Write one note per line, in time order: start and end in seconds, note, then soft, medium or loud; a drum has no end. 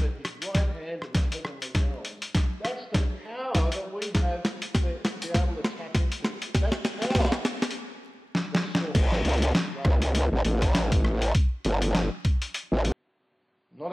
0.25 cross-stick medium
0.25 closed hi-hat soft
0.42 closed hi-hat medium
0.55 kick medium
0.55 snare medium
0.55 closed hi-hat medium
1.02 cross-stick soft
1.15 kick loud
1.15 snare medium
1.15 closed hi-hat medium
1.32 closed hi-hat medium
1.45 cross-stick medium
1.62 closed hi-hat medium
1.75 kick loud
1.75 snare medium
1.75 closed hi-hat medium
2.05 closed hi-hat soft
2.22 closed hi-hat medium
2.35 kick loud
2.35 snare medium
2.35 closed hi-hat medium
2.65 cross-stick medium
2.65 closed hi-hat soft
2.94 kick loud
2.94 snare medium
2.94 closed hi-hat medium
3.55 kick loud
3.55 snare medium
3.55 closed hi-hat medium
3.72 closed hi-hat medium
4.02 closed hi-hat medium
4.15 kick medium
4.15 snare medium
4.15 closed hi-hat medium
4.45 snare medium
4.45 closed hi-hat soft
4.62 closed hi-hat medium
4.75 kick loud
4.75 snare medium
4.75 closed hi-hat medium
5.05 snare medium
5.05 closed hi-hat soft
5.22 closed hi-hat medium
5.34 kick medium
5.34 snare medium
5.34 closed hi-hat medium
5.64 snare medium
5.95 kick loud
5.95 snare medium
5.95 closed hi-hat medium
6.12 closed hi-hat medium
6.24 snare medium
6.42 closed hi-hat medium
6.55 kick loud
6.55 snare medium
6.55 closed hi-hat medium
6.72 snare medium
6.85 snare medium
6.85 closed hi-hat soft
7.02 snare soft
7.02 closed hi-hat medium
7.05 snare soft
7.11 snare medium
7.15 kick loud
7.15 snare medium
7.15 closed hi-hat medium
7.20 snare medium
7.25 snare medium
7.32 snare medium
7.45 snare loud
7.45 closed hi-hat soft
7.62 snare medium
7.62 closed hi-hat medium
7.71 closed hi-hat soft
8.35 snare medium
8.55 snare medium
8.75 snare loud
8.95 9.23 A1 medium
8.95 kick loud
8.95 closed hi-hat medium
8.95 crash loud
9.12 snare soft
9.25 9.53 C#2 loud
9.25 closed hi-hat soft
9.29 closed hi-hat soft
9.33 closed hi-hat soft
9.38 closed hi-hat soft
9.42 closed hi-hat medium
9.45 closed hi-hat soft
9.48 closed hi-hat soft
9.51 snare loud
9.51 closed hi-hat soft
9.55 closed hi-hat medium
9.85 10.29 C#2 medium
9.85 kick loud
9.85 cross-stick medium
10.02 closed hi-hat medium
10.15 closed hi-hat medium
10.32 10.43 A1 medium
10.45 11.33 A1 medium
10.45 closed hi-hat soft
10.62 kick medium
10.62 cross-stick soft
10.62 closed hi-hat medium
10.75 snare loud
10.75 closed hi-hat medium
10.92 kick loud
10.92 closed hi-hat medium
11.05 cross-stick medium
11.22 closed hi-hat medium
11.35 kick loud
11.35 closed hi-hat medium
11.65 12.09 G1 loud
11.65 closed hi-hat soft
11.82 closed hi-hat medium
11.95 snare loud
11.95 closed hi-hat medium
12.25 kick loud
12.25 closed hi-hat soft
12.42 closed hi-hat medium
12.54 closed hi-hat medium
12.72 12.92 A1 loud
12.85 closed hi-hat soft